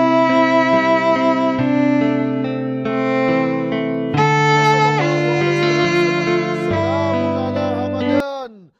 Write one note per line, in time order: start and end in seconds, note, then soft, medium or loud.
0.00 1.57 C3 medium
0.00 0.73 G3 medium
0.00 0.29 C4 soft
0.00 1.61 E4 loud
0.00 2.44 E4 medium
0.30 1.15 C4 medium
0.73 1.67 G3 medium
1.16 2.01 C4 medium
1.59 4.14 C3 medium
1.59 2.44 D4 medium
2.01 2.85 A3 medium
2.44 4.23 C4 medium
2.85 3.72 A3 medium
2.85 3.79 C4 loud
3.28 4.22 E3 medium
3.72 4.56 A3 medium
4.14 7.64 D3 medium
4.14 5.02 A4 loud
4.56 5.41 A3 medium
4.99 7.56 D4 medium
4.99 6.74 F4 loud
5.41 5.63 G3 medium
5.63 6.26 A3 medium
5.84 6.79 F3 medium
6.27 6.79 A3 medium
6.71 8.20 G2 medium
6.71 7.58 E4 medium
7.13 7.99 B3 medium
7.56 8.20 D4 medium
8.01 8.20 B3 medium
8.01 8.20 D4 loud